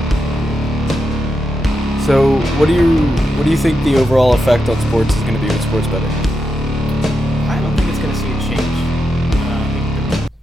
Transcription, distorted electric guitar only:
0, 0, Header, 1, 2, 480
1, 0, Start_track
1, 0, Tempo, 767263
1, 69, Time_signature, 4, 2, 24, 8
1, 6429, End_track
2, 0, Start_track
2, 0, Title_t, "Distorted electric guitar"
2, 0, Program_c, 0, 30
2, 0, Note_on_c, 0, 38, 86
2, 0, Note_on_c, 0, 45, 98
2, 0, Note_on_c, 0, 50, 100
2, 1024, Note_off_c, 0, 38, 0
2, 1027, Note_off_c, 0, 45, 0
2, 1027, Note_off_c, 0, 50, 0
2, 1029, Note_on_c, 0, 37, 84
2, 1036, Note_on_c, 0, 44, 89
2, 1037, Note_on_c, 0, 49, 96
2, 1500, Note_off_c, 0, 37, 0
2, 1502, Note_on_c, 0, 40, 99
2, 1505, Note_off_c, 0, 44, 0
2, 1505, Note_off_c, 0, 49, 0
2, 1508, Note_on_c, 0, 47, 92
2, 1508, Note_on_c, 0, 52, 95
2, 1980, Note_off_c, 0, 40, 0
2, 1983, Note_off_c, 0, 47, 0
2, 1983, Note_off_c, 0, 52, 0
2, 1987, Note_on_c, 0, 37, 87
2, 1994, Note_on_c, 0, 44, 88
2, 1995, Note_on_c, 0, 49, 99
2, 2461, Note_off_c, 0, 37, 0
2, 2462, Note_off_c, 0, 44, 0
2, 2467, Note_off_c, 0, 49, 0
2, 2468, Note_on_c, 0, 37, 68
2, 2469, Note_on_c, 0, 44, 65
2, 2662, Note_off_c, 0, 37, 0
2, 2663, Note_off_c, 0, 44, 0
2, 2705, Note_on_c, 0, 38, 89
2, 2709, Note_on_c, 0, 45, 89
2, 2712, Note_on_c, 0, 50, 94
2, 3180, Note_off_c, 0, 38, 0
2, 3182, Note_on_c, 0, 37, 99
2, 3183, Note_off_c, 0, 45, 0
2, 3185, Note_off_c, 0, 50, 0
2, 3187, Note_on_c, 0, 44, 96
2, 3192, Note_on_c, 0, 49, 96
2, 3412, Note_off_c, 0, 37, 0
2, 3415, Note_on_c, 0, 38, 92
2, 3417, Note_off_c, 0, 44, 0
2, 3420, Note_on_c, 0, 45, 98
2, 3421, Note_off_c, 0, 49, 0
2, 3423, Note_on_c, 0, 50, 105
2, 4856, Note_off_c, 0, 38, 0
2, 4859, Note_off_c, 0, 45, 0
2, 4860, Note_off_c, 0, 50, 0
2, 4863, Note_on_c, 0, 37, 81
2, 4866, Note_on_c, 0, 44, 97
2, 4872, Note_on_c, 0, 49, 109
2, 5340, Note_off_c, 0, 37, 0
2, 5342, Note_off_c, 0, 44, 0
2, 5345, Note_off_c, 0, 49, 0
2, 5347, Note_on_c, 0, 40, 87
2, 5354, Note_on_c, 0, 47, 91
2, 5356, Note_on_c, 0, 52, 106
2, 5823, Note_off_c, 0, 40, 0
2, 5826, Note_off_c, 0, 47, 0
2, 5827, Note_off_c, 0, 52, 0
2, 5828, Note_on_c, 0, 37, 90
2, 5831, Note_on_c, 0, 44, 93
2, 5836, Note_on_c, 0, 49, 98
2, 6303, Note_off_c, 0, 37, 0
2, 6305, Note_off_c, 0, 44, 0
2, 6307, Note_off_c, 0, 49, 0
2, 6313, Note_on_c, 0, 37, 58
2, 6315, Note_on_c, 0, 44, 65
2, 6429, Note_off_c, 0, 37, 0
2, 6429, Note_off_c, 0, 44, 0
2, 6429, End_track
0, 0, End_of_file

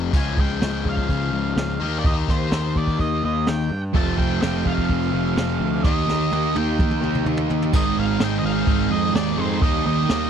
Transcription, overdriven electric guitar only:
0, 0, Header, 1, 2, 480
1, 0, Start_track
1, 0, Tempo, 473934
1, 139, Time_signature, 4, 2, 24, 8
1, 10424, End_track
2, 0, Start_track
2, 0, Title_t, "Overdriven electric guitar"
2, 0, Program_c, 0, 29
2, 0, Note_on_c, 0, 41, 75
2, 0, Note_on_c, 0, 48, 90
2, 0, Note_on_c, 0, 53, 93
2, 114, Note_off_c, 0, 48, 0
2, 118, Note_on_c, 0, 49, 90
2, 119, Note_off_c, 0, 53, 0
2, 130, Note_off_c, 0, 41, 0
2, 131, Note_on_c, 0, 53, 88
2, 139, Note_on_c, 0, 56, 93
2, 146, Note_on_c, 0, 61, 86
2, 154, Note_on_c, 0, 65, 85
2, 1803, Note_off_c, 0, 49, 0
2, 1810, Note_off_c, 0, 53, 0
2, 1814, Note_off_c, 0, 56, 0
2, 1818, Note_off_c, 0, 61, 0
2, 1820, Note_on_c, 0, 51, 83
2, 1822, Note_off_c, 0, 65, 0
2, 1835, Note_on_c, 0, 58, 87
2, 1844, Note_on_c, 0, 63, 94
2, 1851, Note_on_c, 0, 67, 105
2, 3736, Note_off_c, 0, 51, 0
2, 3743, Note_off_c, 0, 58, 0
2, 3748, Note_off_c, 0, 63, 0
2, 3751, Note_off_c, 0, 67, 0
2, 3990, Note_on_c, 0, 41, 87
2, 3999, Note_on_c, 0, 48, 89
2, 4004, Note_on_c, 0, 53, 91
2, 4008, Note_on_c, 0, 57, 89
2, 4015, Note_on_c, 0, 60, 96
2, 4021, Note_on_c, 0, 65, 107
2, 5900, Note_off_c, 0, 41, 0
2, 5905, Note_off_c, 0, 48, 0
2, 5907, Note_off_c, 0, 53, 0
2, 5909, Note_off_c, 0, 57, 0
2, 5913, Note_off_c, 0, 60, 0
2, 5916, Note_off_c, 0, 65, 0
2, 5921, Note_on_c, 0, 51, 86
2, 5935, Note_on_c, 0, 58, 92
2, 5944, Note_on_c, 0, 63, 97
2, 5959, Note_on_c, 0, 67, 107
2, 7821, Note_off_c, 0, 51, 0
2, 7829, Note_off_c, 0, 58, 0
2, 7833, Note_off_c, 0, 63, 0
2, 7833, Note_on_c, 0, 44, 99
2, 7840, Note_on_c, 0, 51, 95
2, 7841, Note_off_c, 0, 67, 0
2, 7847, Note_on_c, 0, 56, 96
2, 7853, Note_on_c, 0, 60, 103
2, 7856, Note_on_c, 0, 63, 105
2, 7866, Note_on_c, 0, 68, 111
2, 8293, Note_off_c, 0, 56, 0
2, 8305, Note_on_c, 0, 56, 77
2, 8307, Note_off_c, 0, 60, 0
2, 8319, Note_on_c, 0, 60, 80
2, 8323, Note_off_c, 0, 68, 0
2, 8327, Note_off_c, 0, 63, 0
2, 8331, Note_on_c, 0, 63, 85
2, 8335, Note_on_c, 0, 68, 77
2, 8542, Note_off_c, 0, 68, 0
2, 8550, Note_off_c, 0, 44, 0
2, 8554, Note_off_c, 0, 51, 0
2, 8554, Note_off_c, 0, 63, 0
2, 8554, Note_on_c, 0, 68, 80
2, 8562, Note_off_c, 0, 60, 0
2, 8566, Note_on_c, 0, 63, 65
2, 8571, Note_off_c, 0, 56, 0
2, 8574, Note_on_c, 0, 60, 64
2, 8583, Note_on_c, 0, 56, 62
2, 8768, Note_off_c, 0, 56, 0
2, 8780, Note_on_c, 0, 56, 71
2, 8784, Note_off_c, 0, 60, 0
2, 8795, Note_off_c, 0, 63, 0
2, 8796, Note_on_c, 0, 60, 82
2, 8802, Note_off_c, 0, 68, 0
2, 8807, Note_on_c, 0, 63, 84
2, 8814, Note_on_c, 0, 68, 86
2, 9009, Note_off_c, 0, 68, 0
2, 9021, Note_on_c, 0, 68, 75
2, 9029, Note_off_c, 0, 63, 0
2, 9037, Note_off_c, 0, 60, 0
2, 9041, Note_off_c, 0, 56, 0
2, 9041, Note_on_c, 0, 63, 72
2, 9050, Note_on_c, 0, 60, 63
2, 9053, Note_on_c, 0, 56, 61
2, 9267, Note_on_c, 0, 44, 91
2, 9269, Note_off_c, 0, 56, 0
2, 9269, Note_on_c, 0, 51, 101
2, 9270, Note_off_c, 0, 60, 0
2, 9278, Note_off_c, 0, 63, 0
2, 9281, Note_on_c, 0, 56, 94
2, 9283, Note_on_c, 0, 60, 95
2, 9284, Note_off_c, 0, 68, 0
2, 9290, Note_on_c, 0, 63, 105
2, 9296, Note_on_c, 0, 68, 112
2, 9729, Note_off_c, 0, 44, 0
2, 9730, Note_off_c, 0, 51, 0
2, 9736, Note_off_c, 0, 56, 0
2, 9737, Note_off_c, 0, 60, 0
2, 9741, Note_off_c, 0, 63, 0
2, 9744, Note_off_c, 0, 68, 0
2, 9744, Note_on_c, 0, 51, 96
2, 9750, Note_on_c, 0, 55, 93
2, 9764, Note_on_c, 0, 58, 101
2, 9770, Note_on_c, 0, 63, 111
2, 9775, Note_on_c, 0, 67, 113
2, 10212, Note_off_c, 0, 55, 0
2, 10224, Note_on_c, 0, 55, 82
2, 10226, Note_off_c, 0, 58, 0
2, 10236, Note_off_c, 0, 63, 0
2, 10239, Note_on_c, 0, 58, 79
2, 10245, Note_off_c, 0, 67, 0
2, 10248, Note_on_c, 0, 63, 78
2, 10257, Note_on_c, 0, 67, 84
2, 10424, Note_off_c, 0, 51, 0
2, 10424, Note_off_c, 0, 55, 0
2, 10424, Note_off_c, 0, 58, 0
2, 10424, Note_off_c, 0, 63, 0
2, 10424, Note_off_c, 0, 67, 0
2, 10424, End_track
0, 0, End_of_file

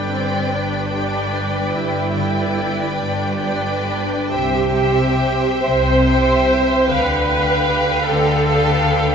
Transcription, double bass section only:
0, 0, Header, 1, 2, 480
1, 0, Start_track
1, 0, Key_signature, 1, "major"
1, 0, Tempo, 811908
1, 1503, Tempo, 878477
1, 2461, Time_signature, 12, 3, 24, 8
1, 3423, Tempo, 804290
1, 5268, End_track
2, 0, Start_track
2, 0, Title_t, "Double bass section"
2, 0, Program_c, 0, 48
2, 0, Note_on_c, 0, 31, 39
2, 218, Note_off_c, 0, 31, 0
2, 303, Note_on_c, 0, 31, 42
2, 938, Note_off_c, 0, 31, 0
2, 1025, Note_on_c, 0, 31, 43
2, 1650, Note_off_c, 0, 31, 0
2, 1732, Note_on_c, 0, 31, 50
2, 2376, Note_off_c, 0, 31, 0
2, 2460, Note_on_c, 0, 36, 48
2, 3110, Note_off_c, 0, 36, 0
2, 3193, Note_on_c, 0, 36, 53
2, 3828, Note_off_c, 0, 36, 0
2, 3913, Note_on_c, 0, 38, 53
2, 4551, Note_off_c, 0, 38, 0
2, 4637, Note_on_c, 0, 38, 54
2, 5260, Note_off_c, 0, 38, 0
2, 5268, End_track
0, 0, End_of_file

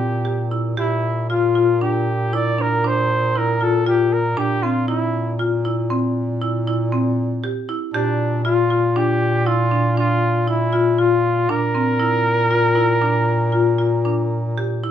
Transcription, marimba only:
0, 0, Header, 1, 2, 480
1, 0, Start_track
1, 0, Tempo, 518135
1, 719, Time_signature, 7, 2, 24, 8
1, 2632, Tempo, 508906
1, 12232, Tempo, 520382
1, 13974, End_track
2, 0, Start_track
2, 0, Title_t, "Marimba"
2, 0, Program_c, 0, 12
2, 232, Note_on_c, 0, 67, 60
2, 356, Note_off_c, 0, 67, 0
2, 476, Note_on_c, 0, 64, 52
2, 600, Note_off_c, 0, 64, 0
2, 717, Note_on_c, 0, 67, 71
2, 963, Note_off_c, 0, 67, 0
2, 1203, Note_on_c, 0, 65, 60
2, 1324, Note_off_c, 0, 65, 0
2, 1440, Note_on_c, 0, 65, 56
2, 1562, Note_off_c, 0, 65, 0
2, 1681, Note_on_c, 0, 62, 60
2, 1924, Note_off_c, 0, 62, 0
2, 2161, Note_on_c, 0, 64, 60
2, 2281, Note_off_c, 0, 64, 0
2, 2395, Note_on_c, 0, 62, 54
2, 2516, Note_off_c, 0, 62, 0
2, 2636, Note_on_c, 0, 62, 60
2, 2882, Note_off_c, 0, 62, 0
2, 3117, Note_on_c, 0, 64, 57
2, 3240, Note_off_c, 0, 64, 0
2, 3354, Note_on_c, 0, 65, 58
2, 3478, Note_off_c, 0, 65, 0
2, 3597, Note_on_c, 0, 65, 65
2, 3843, Note_off_c, 0, 65, 0
2, 4075, Note_on_c, 0, 62, 73
2, 4199, Note_off_c, 0, 62, 0
2, 4322, Note_on_c, 0, 60, 57
2, 4445, Note_off_c, 0, 60, 0
2, 4557, Note_on_c, 0, 64, 61
2, 4805, Note_off_c, 0, 64, 0
2, 5040, Note_on_c, 0, 65, 58
2, 5164, Note_off_c, 0, 65, 0
2, 5281, Note_on_c, 0, 64, 58
2, 5406, Note_off_c, 0, 64, 0
2, 5520, Note_on_c, 0, 60, 62
2, 5767, Note_off_c, 0, 60, 0
2, 6003, Note_on_c, 0, 64, 63
2, 6127, Note_off_c, 0, 64, 0
2, 6247, Note_on_c, 0, 64, 65
2, 6370, Note_off_c, 0, 64, 0
2, 6482, Note_on_c, 0, 60, 62
2, 6729, Note_off_c, 0, 60, 0
2, 6966, Note_on_c, 0, 67, 63
2, 7088, Note_off_c, 0, 67, 0
2, 7204, Note_on_c, 0, 64, 59
2, 7326, Note_off_c, 0, 64, 0
2, 7444, Note_on_c, 0, 67, 76
2, 7687, Note_off_c, 0, 67, 0
2, 7921, Note_on_c, 0, 65, 66
2, 8042, Note_off_c, 0, 65, 0
2, 8162, Note_on_c, 0, 65, 62
2, 8283, Note_off_c, 0, 65, 0
2, 8404, Note_on_c, 0, 62, 64
2, 8646, Note_off_c, 0, 62, 0
2, 8879, Note_on_c, 0, 64, 63
2, 9000, Note_off_c, 0, 64, 0
2, 9115, Note_on_c, 0, 62, 61
2, 9237, Note_off_c, 0, 62, 0
2, 9358, Note_on_c, 0, 62, 66
2, 9601, Note_off_c, 0, 62, 0
2, 9833, Note_on_c, 0, 64, 56
2, 9955, Note_off_c, 0, 64, 0
2, 10069, Note_on_c, 0, 65, 61
2, 10192, Note_off_c, 0, 65, 0
2, 10311, Note_on_c, 0, 65, 65
2, 10556, Note_off_c, 0, 65, 0
2, 10791, Note_on_c, 0, 62, 74
2, 10913, Note_off_c, 0, 62, 0
2, 11032, Note_on_c, 0, 60, 58
2, 11154, Note_off_c, 0, 60, 0
2, 11266, Note_on_c, 0, 64, 61
2, 11513, Note_off_c, 0, 64, 0
2, 11749, Note_on_c, 0, 65, 60
2, 11872, Note_off_c, 0, 65, 0
2, 11982, Note_on_c, 0, 64, 57
2, 12107, Note_off_c, 0, 64, 0
2, 12229, Note_on_c, 0, 62, 57
2, 12472, Note_off_c, 0, 62, 0
2, 12697, Note_on_c, 0, 65, 60
2, 12821, Note_off_c, 0, 65, 0
2, 12937, Note_on_c, 0, 65, 56
2, 13063, Note_off_c, 0, 65, 0
2, 13183, Note_on_c, 0, 62, 53
2, 13432, Note_off_c, 0, 62, 0
2, 13667, Note_on_c, 0, 67, 61
2, 13791, Note_off_c, 0, 67, 0
2, 13908, Note_on_c, 0, 64, 52
2, 13974, Note_off_c, 0, 64, 0
2, 13974, End_track
0, 0, End_of_file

